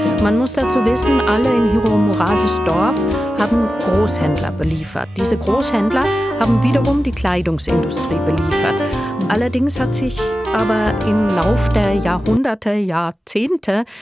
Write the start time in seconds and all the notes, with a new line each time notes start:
Already playing: G#2 A#3 D#4
0.05 C#3 F#3 A#3 E4, snare
0.18 E2, hi-hat pedal, ride
0.46 ride
0.59 D#2 D#3 G#3 C#4 D#4 F#4, ride
0.88 kick
1.01 C#2 D#3 G#3 C#4 D#4 F#4 G#4, ride
1.30 snare
1.43 A1 E3 A3 D#4 G#4, hi-hat pedal, ride
1.71 kick
1.85 G#1 A#3 D#4, ride
2.13 ride
2.27 D#2 D#3 G#3 C#4 D#4 F#4, ride
2.68 C#2 A#3 D#4, hi-hat pedal, ride
2.95 D#3 G#3 C#4 F#4, ride
3.10 E2 G#3 C#4, ride
3.38 A#3 D4, snare, ride
3.51 D2 B3 E4 A4 C#5
3.79 C4 F4 A#4 D5, snare
3.93 F2, hi-hat pedal
4.07 mid tom
4.20 C4 F4 A#4 F5, mid tom
4.35 F#2, snare, hi-hat pedal
4.63 kick, crash
4.77 G2
5.18 D#2 G3 A#3, hi-hat pedal, ride
5.46 A3 C4, ride
5.60 D2 A#3 D4, ride
5.90 D4 F4
6.01 G1 D4 G4, ride
6.32 A#3 D4
6.43 A#1 A3 C4, hi-hat pedal, ride
6.71 C3 F3 A#3 D#4, ride
6.84 C2, snare, hi-hat pedal, ride
7.13 kick, ride
7.26 D2, ride
7.67 D#2 D3 G3 A#3 C4 F4, hi-hat pedal, ride
7.94 A3 C4, snare, ride
8.07 F2 D3 G3 A#3 C4 D4
8.12 F4
8.35 D4 F4, kick
8.49 G2 D3 G3 C4 D4 F4 G4, ride
8.77 A#3 D4, ride
8.91 A2 A3 C4, hi-hat pedal, ride
9.20 D3 G3 C4 F4, ride
9.34 F2, ride
9.75 A#1 D3 G3 C4 F4, ride
9.89 G1
10.03 F1
10.17 C2 F4 A4, hi-hat pedal, ride
10.44 D#4 G4, ride
10.57 A1 D4 F4, ride
10.86 D3 G3 C4 G4, kick
10.98 G1 A#3 D4, ride
11.27 muted upright bass stroke, snare
11.41 A#1 D#3 A3 D4 G4, hi-hat pedal, ride
11.71 ride
11.83 A1 D#3 A3 D4 G4, ride
12.24 A#1 D3 G3 C4 F4, ride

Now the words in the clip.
Man muss dazu wissen, alle in Hiromurases Dorf haben Großhändler beliefert. Diese Großhändler haben wiederum die Kleidungsindustrie beliefert. Mhm. Allerdings hat sich aber im Lauf der Jahrhunderte, Jahrzehnte